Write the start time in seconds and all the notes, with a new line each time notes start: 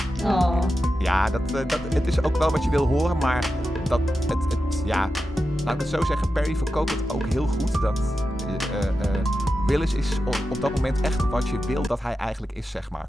Already playing: C2 C3 G3 B3 E4
0.19 E4, closed hi-hat
0.30 cross-stick
0.41 C2, kick, closed hi-hat
0.62 G4, closed hi-hat
0.70 closed hi-hat
0.77 closed hi-hat
0.83 C2 B3 C6, kick, closed hi-hat
1.06 closed hi-hat
1.27 closed hi-hat
1.49 B3, closed hi-hat
1.70 clap, closed hi-hat
1.92 C2 E4, kick, closed hi-hat
2.14 C2, kick, closed hi-hat
2.24 cross-stick
2.35 B4 B5, closed hi-hat
2.42 closed hi-hat
2.49 closed hi-hat
2.57 D2 F#3 C4 D4 A5, kick, closed hi-hat
2.78 D2, kick, closed hi-hat
3.00 closed hi-hat
3.21 C4, cross-stick, closed hi-hat
3.43 clap, closed hi-hat
3.64 F#4, closed hi-hat
3.76 cross-stick
3.86 D2, kick, closed hi-hat
4.08 C5, closed hi-hat
4.15 closed hi-hat
4.22 closed hi-hat
4.29 D2 C4 C6, kick, closed hi-hat
4.51 closed hi-hat
4.72 closed hi-hat
4.94 C4, cross-stick, closed hi-hat
5.16 clap, closed hi-hat
5.37 D3 F#4, kick, closed hi-hat
5.59 closed hi-hat
5.70 cross-stick
5.80 C5, closed hi-hat
6.02 A1 C3 G3 A3 E4 C6, kick, closed hi-hat
6.24 A1, kick, closed hi-hat
6.45 closed hi-hat
6.67 cross-stick, closed hi-hat
6.88 clap, closed hi-hat
7.10 closed hi-hat
7.21 cross-stick
7.31 A1, kick, closed hi-hat
7.53 closed hi-hat
7.60 closed hi-hat
7.67 closed hi-hat
7.75 A1 D6, kick, closed hi-hat
7.96 closed hi-hat
8.18 closed hi-hat
8.39 closed hi-hat
8.61 clap, closed hi-hat
8.82 A1, kick, closed hi-hat
9.04 A1, kick, closed hi-hat
9.15 cross-stick
9.26 C6, closed hi-hat
9.33 closed hi-hat
9.40 closed hi-hat
9.47 G1 D3 B3 F#4 B5, kick, closed hi-hat
9.69 G1, kick, closed hi-hat
9.90 closed hi-hat
10.12 cross-stick, closed hi-hat
10.34 clap, closed hi-hat
10.55 closed hi-hat
10.66 cross-stick
10.77 G1, kick, closed hi-hat
10.98 closed hi-hat
11.05 closed hi-hat
11.13 closed hi-hat
11.20 G1 D6, kick, closed hi-hat
11.41 closed hi-hat
11.63 closed hi-hat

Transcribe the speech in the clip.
Oh. Ja, dat, eh, dat, het is ook wel wat je wil horen, maar dat het, het ja, laat ik het zo zeggen, Perry verkoopt het ook heel goed. Dat eh, eh, Willis is op dat moment echt wat je wil dat hij eigenlijk is, zeg maar,